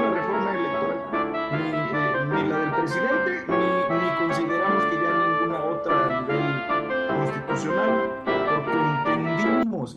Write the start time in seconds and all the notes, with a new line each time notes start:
Already playing: C#4 C#5
0.14 A3 A4
0.32 E1 E2 A3 A#3 C#4 E4 A#4
0.53 C#4 C#5
0.72 A1 A2 A3 C#4 E4
0.92 C2
0.98 B1
1.04 C2
1.08 C#2 D2 D3 F3 A3
1.12 D2 D4 E4 D5
1.34 E4 E5
1.52 A1 A2 F3 D4 E4 F4 F5
1.73 E4 E5
1.91 D2 D3 F3 D4 E4 D5
2.14 C4 C5
2.30 G1 G2 D3 G3 A#3 D4 G4 A#4
2.35 A#3
2.53 G3 G4
2.70 D2 D3 A#3 D4 G4 A#4
2.91 C4 C5
3.10 G1 G2 A#3 D4 G4
3.49 A1 A2 E3 A3 C#4 G4 C#5
3.89 E1 E2 A3 C#4 E4 G4 E5
4.28 A1 A2 A3 C#4 G4 C#5
4.49 D4 D5
4.54 B1
4.59 C2 C#2
4.67 D2 D3 F3 A3 D4 F4 A4
5.08 A1 A2 A3 D4 F4 G4
5.29 A4
5.48 D2 D3 A3 D4 F4 C5
5.59 D5
5.88 D2 D3 E3 F3 A3 D4 E4 F4 D5
6.09 E4 E5
6.29 A1 A2 E3 F3 A3 D4 E4 F4 F5
6.68 D2 D3 E3 F3 A3 D4 E4 F4 D5
6.89 C4 C5
7.08 C2 C3 E3 G3 C4 E4 G4
7.27 A3 A4
7.47 G1 G2 E3 G3 A#3 C4 E4 G4 A#4
7.66 C4 C5
7.86 C2 C3 E3 G3 C4 E4 G4
8.26 A#1 A#2 D3 G3 A#3 D4 E4 G4 E5
8.45 D4 D5
8.65 A#1 A#2 D3 G3 A#3 D4 G4 A#4
9.04 A#1 A#2 D3 G3 A#3 D4 G4 D5
9.25 E4 E5
9.44 A1 A2 C#3 E3 A3 C#4 E4